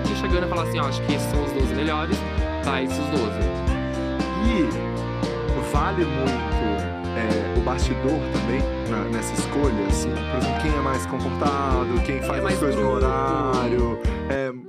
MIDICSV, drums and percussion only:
0, 0, Header, 1, 2, 480
1, 0, Start_track
1, 0, Tempo, 519031
1, 1478, Time_signature, 4, 2, 24, 8
1, 13278, End_track
2, 0, Start_track
2, 0, Title_t, "Drums"
2, 39, Note_on_c, 9, 42, 94
2, 44, Note_on_c, 9, 38, 104
2, 132, Note_off_c, 9, 42, 0
2, 136, Note_off_c, 9, 38, 0
2, 278, Note_on_c, 9, 36, 90
2, 279, Note_on_c, 9, 42, 67
2, 370, Note_off_c, 9, 36, 0
2, 372, Note_off_c, 9, 42, 0
2, 517, Note_on_c, 9, 42, 97
2, 609, Note_off_c, 9, 42, 0
2, 758, Note_on_c, 9, 42, 65
2, 850, Note_off_c, 9, 42, 0
2, 1000, Note_on_c, 9, 42, 93
2, 1005, Note_on_c, 9, 38, 110
2, 1092, Note_off_c, 9, 42, 0
2, 1097, Note_off_c, 9, 38, 0
2, 1238, Note_on_c, 9, 36, 82
2, 1241, Note_on_c, 9, 42, 65
2, 1331, Note_off_c, 9, 36, 0
2, 1333, Note_off_c, 9, 42, 0
2, 1474, Note_on_c, 9, 42, 87
2, 1477, Note_on_c, 9, 36, 117
2, 1566, Note_off_c, 9, 42, 0
2, 1569, Note_off_c, 9, 36, 0
2, 1607, Note_on_c, 9, 38, 32
2, 1699, Note_off_c, 9, 38, 0
2, 1718, Note_on_c, 9, 42, 65
2, 1811, Note_off_c, 9, 42, 0
2, 1958, Note_on_c, 9, 42, 88
2, 1962, Note_on_c, 9, 38, 110
2, 2050, Note_off_c, 9, 42, 0
2, 2055, Note_off_c, 9, 38, 0
2, 2199, Note_on_c, 9, 36, 90
2, 2199, Note_on_c, 9, 42, 68
2, 2291, Note_off_c, 9, 36, 0
2, 2292, Note_off_c, 9, 42, 0
2, 2433, Note_on_c, 9, 42, 88
2, 2525, Note_off_c, 9, 42, 0
2, 2672, Note_on_c, 9, 42, 65
2, 2765, Note_off_c, 9, 42, 0
2, 2915, Note_on_c, 9, 42, 95
2, 2919, Note_on_c, 9, 38, 108
2, 3007, Note_off_c, 9, 42, 0
2, 3012, Note_off_c, 9, 38, 0
2, 3156, Note_on_c, 9, 42, 69
2, 3157, Note_on_c, 9, 36, 84
2, 3248, Note_off_c, 9, 42, 0
2, 3249, Note_off_c, 9, 36, 0
2, 3281, Note_on_c, 9, 38, 36
2, 3373, Note_off_c, 9, 38, 0
2, 3395, Note_on_c, 9, 42, 99
2, 3397, Note_on_c, 9, 36, 105
2, 3487, Note_off_c, 9, 42, 0
2, 3490, Note_off_c, 9, 36, 0
2, 3637, Note_on_c, 9, 42, 76
2, 3730, Note_off_c, 9, 42, 0
2, 3876, Note_on_c, 9, 42, 95
2, 3881, Note_on_c, 9, 38, 109
2, 3969, Note_off_c, 9, 42, 0
2, 3974, Note_off_c, 9, 38, 0
2, 4113, Note_on_c, 9, 42, 78
2, 4115, Note_on_c, 9, 36, 86
2, 4205, Note_off_c, 9, 42, 0
2, 4208, Note_off_c, 9, 36, 0
2, 4352, Note_on_c, 9, 42, 99
2, 4444, Note_off_c, 9, 42, 0
2, 4590, Note_on_c, 9, 42, 74
2, 4683, Note_off_c, 9, 42, 0
2, 4831, Note_on_c, 9, 42, 93
2, 4835, Note_on_c, 9, 38, 115
2, 4923, Note_off_c, 9, 42, 0
2, 4928, Note_off_c, 9, 38, 0
2, 5074, Note_on_c, 9, 36, 82
2, 5075, Note_on_c, 9, 42, 69
2, 5166, Note_off_c, 9, 36, 0
2, 5167, Note_off_c, 9, 42, 0
2, 5313, Note_on_c, 9, 36, 103
2, 5313, Note_on_c, 9, 42, 91
2, 5405, Note_off_c, 9, 36, 0
2, 5405, Note_off_c, 9, 42, 0
2, 5555, Note_on_c, 9, 42, 63
2, 5648, Note_off_c, 9, 42, 0
2, 5790, Note_on_c, 9, 42, 92
2, 5795, Note_on_c, 9, 38, 107
2, 5883, Note_off_c, 9, 42, 0
2, 5887, Note_off_c, 9, 38, 0
2, 6031, Note_on_c, 9, 36, 89
2, 6035, Note_on_c, 9, 42, 64
2, 6123, Note_off_c, 9, 36, 0
2, 6127, Note_off_c, 9, 42, 0
2, 6270, Note_on_c, 9, 42, 87
2, 6363, Note_off_c, 9, 42, 0
2, 6509, Note_on_c, 9, 42, 65
2, 6601, Note_off_c, 9, 42, 0
2, 6749, Note_on_c, 9, 42, 93
2, 6754, Note_on_c, 9, 38, 106
2, 6841, Note_off_c, 9, 42, 0
2, 6846, Note_off_c, 9, 38, 0
2, 6989, Note_on_c, 9, 36, 84
2, 6990, Note_on_c, 9, 42, 72
2, 7082, Note_off_c, 9, 36, 0
2, 7083, Note_off_c, 9, 42, 0
2, 7228, Note_on_c, 9, 42, 98
2, 7229, Note_on_c, 9, 36, 114
2, 7320, Note_off_c, 9, 42, 0
2, 7322, Note_off_c, 9, 36, 0
2, 7471, Note_on_c, 9, 42, 69
2, 7564, Note_off_c, 9, 42, 0
2, 7713, Note_on_c, 9, 42, 95
2, 7717, Note_on_c, 9, 38, 105
2, 7805, Note_off_c, 9, 42, 0
2, 7810, Note_off_c, 9, 38, 0
2, 7842, Note_on_c, 9, 38, 33
2, 7935, Note_off_c, 9, 38, 0
2, 7953, Note_on_c, 9, 36, 91
2, 7954, Note_on_c, 9, 42, 72
2, 8045, Note_off_c, 9, 36, 0
2, 8047, Note_off_c, 9, 42, 0
2, 8190, Note_on_c, 9, 42, 99
2, 8282, Note_off_c, 9, 42, 0
2, 8434, Note_on_c, 9, 42, 67
2, 8526, Note_off_c, 9, 42, 0
2, 8670, Note_on_c, 9, 42, 106
2, 8675, Note_on_c, 9, 38, 113
2, 8763, Note_off_c, 9, 42, 0
2, 8767, Note_off_c, 9, 38, 0
2, 8910, Note_on_c, 9, 42, 74
2, 8911, Note_on_c, 9, 36, 85
2, 9002, Note_off_c, 9, 42, 0
2, 9004, Note_off_c, 9, 36, 0
2, 9152, Note_on_c, 9, 36, 115
2, 9153, Note_on_c, 9, 42, 94
2, 9245, Note_off_c, 9, 36, 0
2, 9245, Note_off_c, 9, 42, 0
2, 9390, Note_on_c, 9, 42, 70
2, 9483, Note_off_c, 9, 42, 0
2, 9630, Note_on_c, 9, 42, 90
2, 9635, Note_on_c, 9, 38, 106
2, 9723, Note_off_c, 9, 42, 0
2, 9727, Note_off_c, 9, 38, 0
2, 9870, Note_on_c, 9, 36, 84
2, 9871, Note_on_c, 9, 42, 71
2, 9963, Note_off_c, 9, 36, 0
2, 9963, Note_off_c, 9, 42, 0
2, 10111, Note_on_c, 9, 42, 93
2, 10203, Note_off_c, 9, 42, 0
2, 10353, Note_on_c, 9, 42, 64
2, 10446, Note_off_c, 9, 42, 0
2, 10588, Note_on_c, 9, 42, 90
2, 10592, Note_on_c, 9, 38, 111
2, 10680, Note_off_c, 9, 42, 0
2, 10685, Note_off_c, 9, 38, 0
2, 10825, Note_on_c, 9, 42, 72
2, 10828, Note_on_c, 9, 36, 89
2, 10917, Note_off_c, 9, 42, 0
2, 10921, Note_off_c, 9, 36, 0
2, 11069, Note_on_c, 9, 36, 102
2, 11069, Note_on_c, 9, 42, 85
2, 11161, Note_off_c, 9, 42, 0
2, 11162, Note_off_c, 9, 36, 0
2, 11310, Note_on_c, 9, 42, 66
2, 11402, Note_off_c, 9, 42, 0
2, 11551, Note_on_c, 9, 42, 81
2, 11556, Note_on_c, 9, 38, 98
2, 11644, Note_off_c, 9, 42, 0
2, 11648, Note_off_c, 9, 38, 0
2, 11793, Note_on_c, 9, 42, 65
2, 11885, Note_off_c, 9, 42, 0
2, 12032, Note_on_c, 9, 36, 110
2, 12032, Note_on_c, 9, 42, 90
2, 12124, Note_off_c, 9, 36, 0
2, 12124, Note_off_c, 9, 42, 0
2, 12270, Note_on_c, 9, 42, 60
2, 12363, Note_off_c, 9, 42, 0
2, 12510, Note_on_c, 9, 42, 86
2, 12514, Note_on_c, 9, 38, 106
2, 12602, Note_off_c, 9, 42, 0
2, 12607, Note_off_c, 9, 38, 0
2, 12752, Note_on_c, 9, 36, 76
2, 12752, Note_on_c, 9, 42, 64
2, 12845, Note_off_c, 9, 36, 0
2, 12845, Note_off_c, 9, 42, 0
2, 12986, Note_on_c, 9, 42, 88
2, 12993, Note_on_c, 9, 36, 105
2, 13079, Note_off_c, 9, 42, 0
2, 13085, Note_off_c, 9, 36, 0
2, 13233, Note_on_c, 9, 42, 57
2, 13278, Note_off_c, 9, 42, 0
2, 13278, End_track
0, 0, End_of_file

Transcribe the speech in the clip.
e chegando a falar assim, ó, acho que esses são os 12 melhores, vai esses 12. E vale muito é, o bastidor também na- nessa escolha, assim? Por exemplo, quem é mais comportado, quem faz as mais coisas no grupo. horário, é,